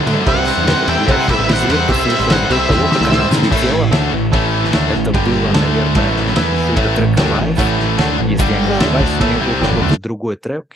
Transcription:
Already playing: D4 F#4 A4 D5
0.06 D3 F#3 A3 D4 E5, ride
0.26 C2 C3 G3 C4 E4 G4 C5 E5 F#5, kick, ride
0.46 C3 G3 C4 E4 G4 C5 E5, ride
0.57 E2
0.67 C3 G3 C4 E4 G4 C5 G5, snare, ride
0.87 E2 C3 G3 C4 E4 E5 G5, ride
1.06 C3 G3 C4 E4 G4 C5 E5, kick, ride
1.11 F#5
1.28 C3 G3 C4 E4 B4 E5, kick, ride
1.39 A1
1.48 C3 G3 C4 E4 G4 C5 E5, snare, ride
1.53 F#5
1.60 snare
1.68 E2 C3 G3 C4 E4 C5 F#5, ride
1.88 C2 C3 G3 C4 E4 G4 C5 E5, kick, ride
2.08 C3 G3 C4 E4 G4 C5 D5, ride
2.20 A1
2.28 C3 G3 C4 E4 G4 C5 F#5, snare, ride
2.32 C5 F#5
2.49 C2 C3 G3 C4 E4 C5 E5, ride
2.68 E2 C3 G3 C4 E4 G4 C5 E5, kick, snare
2.90 C3 G3 C4 E4, snare
3.01 C2, snare
3.10 C3 G3 C4 E4 G4 C5 E5, snare
3.30 C3 G3 C4 E4, snare
3.42 snare
3.50 A1 A2 E3 A3 E4 A4 C#5 E5, kick, crash
3.71 A1 A2 E3
3.90 D2 D3 A3 D4 E4 A4 C#5 E5, snare, ride bell
4.13 A1 A2 E3
4.31 A1 A2 E3 A3 E4 A4 C#5 E5, kick, ride bell
4.64 snare
4.72 D2 D3 A3 D4 E4 A4 C#5 E5, snare, ride bell
4.94 A1 A2 E3, snare
5.14 G1 G2 D3 G3 D4 G4 D5 G5, kick, ride bell
5.53 D2 D3 A3 D4 A4 D5 A5, snare, ride bell
5.95 A1 A2 E3 A3 E4 A4 C#5 E5, kick, ride bell
6.16 snare
6.27 snare
6.36 E2 E3 B3 E4 B4 E5, snare, ride bell
6.75 A1 A2 E3 A3 E4 A4 C#5 E5, kick, ride bell
6.98 A1 A2 E3
7.16 D2 D3 A3 D4 E4 A4 C#5 G5, snare, ride bell
7.36 A1 A2 E3
7.56 A1 A2 E3 A3 E4 A4 C#5 F#5, kick, ride bell
7.79 snare
7.97 D2 D3 A3 D4 E4 A4 C#5 F#5, snare, ride bell
8.18 A1 A2 E3
8.39 G1 G2 D3 G3 D4 G4 D5 G5, kick, ride bell
8.78 D2 D3 A3 D4 E4 A4 C#5 E5, snare, ride bell
8.99 D2 D3 A3 D4, kick
9.20 A1 A2 E3 A3 E4 A4 C#5 E5, kick, ride bell
9.40 C2 C3 G3 C4
9.61 G1 G2 D3 G3 E4 A4 C#5 G5, snare
9.72 mid tom
9.81 D2 D3 A3 D4, mid tom
9.92 snare

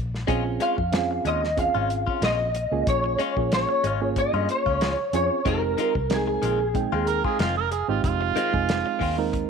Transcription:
Already playing: A#1
0.14 snare
0.27 A#1 G#3 C4 C#4 F4 G#4, kick, closed hi-hat
0.45 muted clean electric guitar stroke
0.60 G#3 C#4 F4 F5, closed hi-hat
0.78 F2, muted clean electric guitar stroke, kick
0.92 C4 C#4 F4 G#4, snare, closed hi-hat
1.11 muted clean electric guitar stroke
1.25 D#2 G#3 C#4 F4 D#5, closed hi-hat
1.43 muted clean electric guitar stroke, snare
1.57 C4 C#4 F4 G#4 F5, muted clean electric guitar stroke, kick, closed hi-hat
1.75 G#1 G#3 C#4 F4
1.90 muted clean electric guitar stroke, closed hi-hat
2.07 C#4 F4, muted fingered electric bass stroke, kick
2.22 A#1 G#3 C#4 F4 D#5, snare, closed hi-hat
2.40 muted clean electric guitar stroke
2.55 muted clean electric guitar stroke, closed hi-hat
2.72 C#2 A#3 C#4 F4 G#4
2.87 A#1 C#5, kick, closed hi-hat
3.04 muted clean electric guitar stroke
3.19 G#3 C#4 F4, closed hi-hat
3.36 A#1 A#3 C#4 F4 G#4, muted clean electric guitar stroke, kick
3.52 C#5, snare, closed hi-hat
3.69 muted clean electric guitar stroke
3.84 G#1 G#3 C#4 F4, closed hi-hat
4.01 A#3 C#4 F4 G#4, muted clean electric guitar stroke
4.16 D#5, muted clean electric guitar stroke, kick, closed hi-hat
4.33 G2 G#3 C#4 F4
4.49 C#5, muted clean electric guitar stroke, closed hi-hat
4.66 C#2 C#4 F4, kick
4.81 G#3 C#4 F4, snare, closed hi-hat
4.99 muted clean electric guitar stroke
5.13 F2 C4 C#4 F4 G#4 C#5, muted clean electric guitar stroke, closed hi-hat
5.45 F1 D#3 G#3 C4 D#4 F4 G4 A#4, kick, closed hi-hat
5.63 muted clean electric guitar stroke
5.78 D#3 G#3 C4 F4, closed hi-hat
5.95 C2, muted clean electric guitar stroke, kick
6.10 G#3 C4 D#4 G#4 A#4, snare, closed hi-hat
6.27 muted clean electric guitar stroke
6.42 A#1 D#3 G#3 C4 F4, closed hi-hat
6.60 muted clean electric guitar stroke
6.74 G#3 C4 D#4 G5, muted clean electric guitar stroke, kick, closed hi-hat
6.92 D#2 D#3 G#3 C4 F4
7.07 A#4, muted clean electric guitar stroke, closed hi-hat
7.24 G#3 C4 F4 G#4, kick
7.39 F1 D#3 G#3 C4 F4, snare, closed hi-hat
7.57 A#4, muted clean electric guitar stroke
7.71 G#4, muted clean electric guitar stroke, closed hi-hat
7.88 G#1 G#3 C4 D#4 F4 G4
8.04 F1 F4, kick, closed hi-hat
8.21 muted clean electric guitar stroke
8.36 D#3 G#3 C4 F4, closed hi-hat
8.53 F1 G#3 C4 D#4 G#4, muted clean electric guitar stroke, kick
8.69 snare, closed hi-hat
8.86 muted clean electric guitar stroke
8.99 D#2 D#3 G#3 C4 F4, kick, open hi-hat
9.17 G#3 C4 D#4 A#4, muted clean electric guitar stroke
9.32 muted clean electric guitar stroke, kick, closed hi-hat

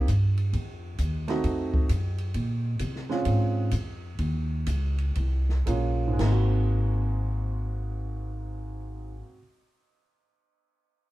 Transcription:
0.08 G2, kick, hi-hat pedal, ride
0.37 ride
0.53 F2, kick, ride
0.98 D#2, kick, hi-hat pedal, ride
1.28 A3 C4 D#4 F#4, snare, ride
1.44 F2, kick, ride
1.74 kick
1.89 F#2, kick, hi-hat pedal, ride
2.18 ride
2.34 A#2, kick, ride
2.79 C3, kick, hi-hat pedal, ride
2.95 snare
3.09 G#3 C4 C#4 F4, snare
3.25 G#2, kick, ride
3.71 F2, kick, hi-hat pedal, ride
4.18 D#2, kick, ride
4.66 C#2, kick, hi-hat pedal, ride
4.98 ride
5.15 C2, kick, ride
5.49 snare
5.66 A#1 G#3 A#3 C#4 F4, kick, hi-hat pedal, ride
6.08 G#2
6.13 G#3
6.19 G#1 A#3, snare, crash
6.26 C4
6.32 F#4

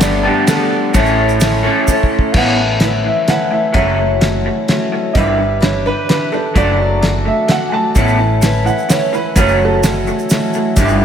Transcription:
Already playing: G1 G3 B3 D4 A4
0.00 A3 B3 G4 D5, snare, ride, shaker
0.23 G3 B3 D4 G4 A4
0.47 A3 B3 G4 A4 D5, snare, ride, shaker
0.93 A1 A2 A3 C#4 E4 A4 C#5, kick, ride, shaker
1.06 shaker
1.29 shaker
1.40 A3 C#4 E4 C#5, snare, ride, shaker
1.63 A2 A3 C#4 E4 A4
1.87 A3 C#4 E4 C#5, kick, shaker
2.03 kick
2.19 kick
2.32 A1 A2 E3 A3 B3 C#4 E4 F5, kick, crash
2.36 B4 F#5
2.58 E3
2.80 A2 E3 A3 E4, snare, closed hi-hat
2.84 C#4 B4
3.04 A2 E3 E5
3.28 A2 E3 A3 C#4 E4 B4 F#5, snare, closed hi-hat
3.51 A2 E3 E5
3.73 F#1 F#2 E3 F#3 A3 C#4 F#4 C#5 E5, kick, closed hi-hat
3.98 F#3 A3
4.21 E3 F#3 A3 C#4 F#4, snare, closed hi-hat
4.45 F#3 A3
4.68 E3 F#3 A3 C#4 F#4, snare, closed hi-hat
4.92 F#3 A3
5.13 G1 G2 D3 E3 G3 D4 G4 B4 D#5, kick, closed hi-hat
5.18 E5
5.39 G2 D3
5.61 G2 D3 E3 D4 G4 B4 C#5, snare, closed hi-hat
5.86 G2 D3 D4 G4 B4
6.09 G2 D3 E3 D4 G4 B4, snare, closed hi-hat
6.32 G2 D3 D4 G4 A4 B4
6.54 F#1 F#2 F#3 A3 D4 F#4 A4 D5, kick, closed hi-hat
6.78 F#3 A3
7.01 F#3 A3 D4 A4, snare, closed hi-hat
7.05 F#4
7.25 F#3 A3 E5
7.48 F#3 A3 D4 A4 F#5, snare, closed hi-hat
7.52 F#4
7.69 F#3 A3 G#5
7.74 A5
7.95 A1 A2 E3 A3 B3 C#4 E4 B4, kick, closed hi-hat, shaker
8.08 shaker
8.18 A2 E3
8.41 A2 E3 A3 C#4 E4 B4, snare, closed hi-hat, shaker
8.65 A2 E3 F#5, shaker
8.78 shaker
8.89 A2 E3 A3 C#4 E4 C#5, snare, closed hi-hat, shaker
8.93 B4
9.13 A2 E3 C#4 E4 B4, shaker
9.36 F#1 F#2 E3 F#3 A3 C#4 F#4, kick, closed hi-hat, shaker
9.40 C#5
9.48 shaker
9.60 F#3 A3
9.65 A4
9.83 E3 F#3 A3 C#4 F#4, snare, closed hi-hat, shaker
10.07 F#3 A3, shaker
10.19 shaker
10.30 E3 F#3 A3 C#4 F#4, snare, closed hi-hat, shaker
10.53 F#3 A3, shaker
10.76 G1 G2 D3 E3 G3 D4 G4 B4, kick, closed hi-hat, shaker
10.89 shaker
11.01 G2 D3

